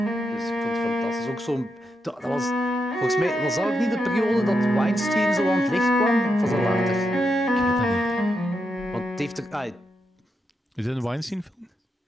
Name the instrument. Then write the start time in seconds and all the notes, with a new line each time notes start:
cello
0.06 A#3
2.23 B3
2.93 F#4
3.28 D#4
3.63 C#4
3.99 B3
4.17 A#3
4.32 B2 G#3
5.01 D#4
5.37 C#4
5.72 B3
6.06 A#3
6.25 G#3
6.43 A#2 F#3
7.13 C#4
7.47 B3
7.83 A#3
8.17 G#3
8.36 F3
8.53 F#3